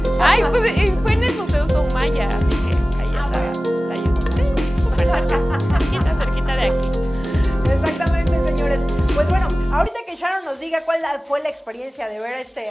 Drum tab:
HH |x---x-x-----x---x---------x-x---|x---x-x-----x---x-------x-------|x---x-x-----x---xxxx------x-o---|x---x-x-----x---x-------x-------|
SD |------------------------o-------|----------------o---------------|------------------r-----o-------|----------------o---------------|
BD |--------------o-----o-------o---|o-------------o-----o-----------|--------------o-----o-------o---|o-------------o-----o-----------|

HH |x---x-x-----x---x---------x-x---|x---x-x-----x---x-------x-------|
SD |------------------------o-------|----------------o---------------|
BD |--------------o-----o-------o---|o-------------o-----o-----------|